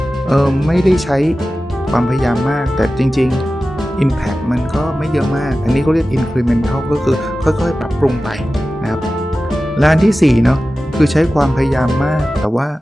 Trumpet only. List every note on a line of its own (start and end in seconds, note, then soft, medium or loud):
0.00 0.74 C5 loud
1.72 1.89 G4 loud
1.87 2.18 A4 loud
2.19 2.37 G4 loud
2.35 2.66 A4 loud
2.66 2.85 A4 loud
2.83 3.07 G4 medium
3.07 3.15 G4 medium
3.14 3.30 F#4 medium
3.31 3.64 G4 medium
3.62 3.80 F#4 loud
3.79 4.09 E4 medium
4.11 4.25 D#4 medium
4.29 4.60 D#4 medium
4.59 5.08 E4 loud
5.06 5.24 F4 loud
5.23 5.53 G4 medium
6.66 6.98 A4 loud
6.96 7.11 C5 medium
7.12 7.41 C5 loud
7.43 7.61 A4 medium
7.60 7.91 G4 loud
7.90 8.17 F4 medium
8.54 8.88 G4 medium
8.86 9.01 A4 medium
9.01 9.37 A4 loud
9.35 9.51 C5 loud
9.52 9.86 D5 loud
9.84 10.09 A4 medium
11.38 11.45 C5 medium
11.43 11.76 A#4 medium
11.74 11.89 C5 medium
11.89 12.22 C5 loud
12.21 12.37 E5 loud
12.36 12.47 C5 loud